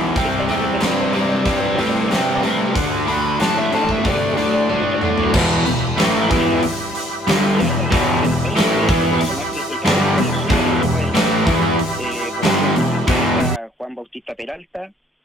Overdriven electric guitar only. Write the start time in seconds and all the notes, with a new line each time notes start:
Already playing: E2 B2 E3
0.17 C3 G3 C4
0.48 C3 G3 C4
0.80 C3 G3 C4
1.13 C3 G3 C4
1.45 C3 G3 C4
1.77 C3 G3 C4
2.10 C3 G3 C4
2.42 C3 G3 C4
2.75 D3 A3 D4
3.07 D3 A3 D4
3.40 D3 A3 D4
3.72 D3 A3 D4
4.04 D3 A3 D4
4.37 D3 A3 D4
4.69 D3 A3 D4
5.02 D3 A3 D4
5.33 E2 B2 E3
5.66 E2 B2
5.98 A2 E3 A3
6.30 E3 B3 E4
6.63 muted overdriven electric guitar stroke
7.27 G2 D3 G3
7.59 E2 B2
7.91 E2 B2 E3
8.23 E2 B2
8.56 A2 E3 A3
8.89 E3 B3 E4
9.21 muted overdriven electric guitar stroke
9.85 G2 D3 G3
10.17 E2 B2
10.49 E2 B2 E3
10.82 E2 B2
11.14 A2 E3 A3
11.47 E3 B3 E4
11.79 muted overdriven electric guitar stroke
12.43 G2 D3 G3
12.76 E2 B2
13.08 E2 B2 E3
13.40 E2 B2